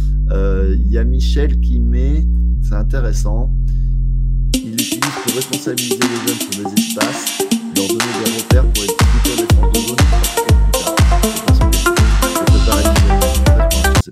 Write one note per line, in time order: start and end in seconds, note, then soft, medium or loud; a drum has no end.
0.00 0.55 G1 medium
0.57 2.53 A#1 medium
2.55 4.51 F1 medium
4.54 4.58 C4 medium
4.54 closed hi-hat medium
4.54 cabasa soft
4.79 4.83 D4 medium
4.79 open hi-hat loud
4.79 cabasa medium
4.92 4.98 E4 medium
4.92 closed hi-hat medium
4.92 cabasa soft
5.03 clap loud
5.03 closed hi-hat medium
5.03 cabasa soft
5.17 5.21 G4 loud
5.28 5.33 C4 medium
5.28 open hi-hat loud
5.28 cabasa medium
5.41 closed hi-hat medium
5.41 cabasa soft
5.53 5.58 D4 medium
5.53 closed hi-hat medium
5.53 cabasa soft
5.66 5.72 E4 medium
5.78 open hi-hat loud
5.78 cabasa medium
5.91 5.95 G4 loud
5.91 closed hi-hat medium
5.91 cabasa soft
6.03 6.07 C4 medium
6.03 clap loud
6.03 closed hi-hat medium
6.03 cabasa soft
6.16 closed hi-hat soft
6.27 6.32 D4 medium
6.27 open hi-hat loud
6.27 cabasa medium
6.41 6.47 E4 medium
6.41 closed hi-hat medium
6.41 cabasa soft
6.52 closed hi-hat medium
6.52 cabasa soft
6.65 6.69 G4 loud
6.77 6.82 A#3 medium
6.77 open hi-hat loud
6.77 cabasa medium
6.90 closed hi-hat soft
6.90 cabasa soft
7.02 7.06 D4 medium
7.02 clap loud
7.02 closed hi-hat medium
7.02 cabasa soft
7.15 7.21 F4 medium
7.27 open hi-hat loud
7.27 cabasa medium
7.40 7.44 G4 loud
7.40 closed hi-hat medium
7.40 cabasa soft
7.51 7.56 A#3 medium
7.51 closed hi-hat medium
7.51 cabasa soft
7.76 7.81 D4 medium
7.76 open hi-hat loud
7.76 cabasa medium
7.89 7.95 F4 medium
7.89 closed hi-hat medium
7.89 cabasa soft
8.01 clap loud
8.01 closed hi-hat medium
8.01 cabasa soft
8.14 8.18 G4 loud
8.14 closed hi-hat soft
8.26 8.30 A#3 medium
8.26 open hi-hat loud
8.26 cabasa medium
8.39 closed hi-hat medium
8.39 cabasa soft
8.51 8.55 D4 medium
8.51 kick loud
8.51 closed hi-hat medium
8.51 cabasa soft
8.64 8.70 F4 medium
8.75 open hi-hat loud
8.75 cabasa medium
8.88 8.93 A#4 loud
8.88 closed hi-hat medium
8.88 cabasa soft
9.00 9.05 A#3 medium
9.00 kick loud
9.00 clap loud
9.00 closed hi-hat medium
9.00 cabasa soft
9.25 9.30 D4 medium
9.25 open hi-hat loud
9.25 cabasa medium
9.38 9.44 F4 medium
9.38 closed hi-hat medium
9.38 cabasa soft
9.50 kick loud
9.50 closed hi-hat medium
9.50 cabasa soft
9.63 9.67 A#4 loud
9.75 9.79 A#3 medium
9.75 open hi-hat loud
9.75 cabasa medium
9.88 closed hi-hat medium
9.88 cabasa soft
9.99 10.04 D4 medium
9.99 kick loud
9.99 clap loud
9.99 closed hi-hat medium
9.99 cabasa soft
10.12 10.19 F4 medium
10.12 closed hi-hat soft
10.24 open hi-hat loud
10.24 cabasa medium
10.37 10.41 A#4 loud
10.37 closed hi-hat medium
10.37 cabasa soft
10.49 10.54 A3 medium
10.49 kick loud
10.49 closed hi-hat medium
10.49 cabasa soft
10.74 10.78 C4 medium
10.74 open hi-hat loud
10.74 cabasa medium
10.87 10.93 E4 medium
10.87 closed hi-hat soft
10.87 cabasa soft
10.98 kick loud
10.98 clap loud
10.98 closed hi-hat medium
10.98 cabasa soft
11.12 11.16 F4 loud
11.12 closed hi-hat soft
11.23 11.28 A3 medium
11.23 open hi-hat loud
11.23 cabasa medium
11.36 closed hi-hat medium
11.36 cabasa soft
11.48 11.53 C4 medium
11.48 kick loud
11.48 closed hi-hat medium
11.48 cabasa soft
11.61 11.67 E4 medium
11.61 kick medium
11.61 closed hi-hat soft
11.73 open hi-hat loud
11.73 cabasa medium
11.86 11.90 F4 loud
11.86 closed hi-hat soft
11.86 cabasa soft
11.98 12.02 A3 medium
11.98 kick loud
11.98 clap loud
11.98 closed hi-hat medium
11.98 cabasa soft
12.11 closed hi-hat soft
12.22 12.27 C4 medium
12.22 open hi-hat loud
12.22 cabasa medium
12.35 12.42 E4 medium
12.35 closed hi-hat medium
12.35 cabasa soft
12.47 12.52 C4 medium
12.47 kick loud
12.47 closed hi-hat medium
12.47 crash loud
12.47 cabasa soft
12.60 12.69 C2 medium
12.72 12.81 C2 loud
12.72 12.77 D4 medium
12.72 open hi-hat loud
12.72 cabasa medium
12.85 12.93 C2 medium
12.85 12.91 E4 medium
12.85 closed hi-hat medium
12.85 cabasa soft
12.97 kick loud
12.97 clap loud
12.97 closed hi-hat medium
12.97 cabasa soft
13.10 13.14 G4 loud
13.22 13.31 C2 medium
13.22 13.26 C4 medium
13.22 open hi-hat loud
13.22 cabasa medium
13.35 13.43 C2 medium
13.35 closed hi-hat medium
13.35 cabasa soft
13.46 13.51 D4 medium
13.46 kick loud
13.46 closed hi-hat medium
13.46 cabasa soft
13.60 13.66 E4 medium
13.71 13.80 C2 loud
13.71 open hi-hat loud
13.71 cabasa medium
13.84 13.93 C2 medium
13.84 13.88 G4 loud
13.84 closed hi-hat medium
13.84 cabasa soft
13.96 14.01 C4 medium
13.96 kick loud
13.96 clap loud
13.96 closed hi-hat medium
13.96 cabasa soft